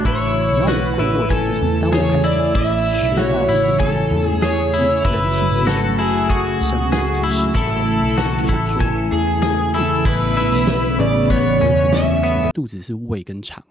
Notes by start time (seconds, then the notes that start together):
Already playing: A3
0.05 A1 C#3 E3 E4 C#5, kick, closed hi-hat
0.52 B1
0.67 F#4 B4, snare, closed hi-hat, tambourine
0.99 A1 E4
1.30 A4 G#5, kick, closed hi-hat
1.62 E2
1.93 G#4 C#5, snare, closed hi-hat, tambourine
2.24 E4 D5
2.55 A1 E4 E5, kick, closed hi-hat
3.02 B1
3.17 F#4 C#5, snare, closed hi-hat, tambourine
3.49 A1 E4
3.80 A4 G#5, kick, closed hi-hat
4.11 E2
4.26 G#4
4.42 G#4 C#5, snare, closed hi-hat, tambourine
4.74 E4
5.04 F#1 F#3 A3 E4 F#4 B4, kick, closed hi-hat
5.51 G#1
5.67 F#4 A4, snare, closed hi-hat, tambourine
5.99 F#1 E4 G#4
6.29 F#4 G#4, kick, closed hi-hat
6.61 C#2
6.92 G#4, snare, closed hi-hat, tambourine
7.24 E4
7.55 A1 E3 E4 A4, kick, closed hi-hat
8.02 B1
8.17 F#4, snare, closed hi-hat, tambourine
8.49 A1 E4, kick
8.80 G#5, kick, closed hi-hat
9.12 E2 G#4
9.42 G#4, snare, closed hi-hat, tambourine
9.74 E4 A4
10.05 A1 C#3 E3 A3 B3 E4 B4, kick, crash
10.36 E4, closed hi-hat
10.52 B1
10.67 snare, closed hi-hat, tambourine
10.99 A1 C#3 D5, closed hi-hat
11.30 B3 C#5, kick, closed hi-hat
11.61 E2 C#4, closed hi-hat
11.93 E5, snare, closed hi-hat, tambourine
12.23 B3, closed hi-hat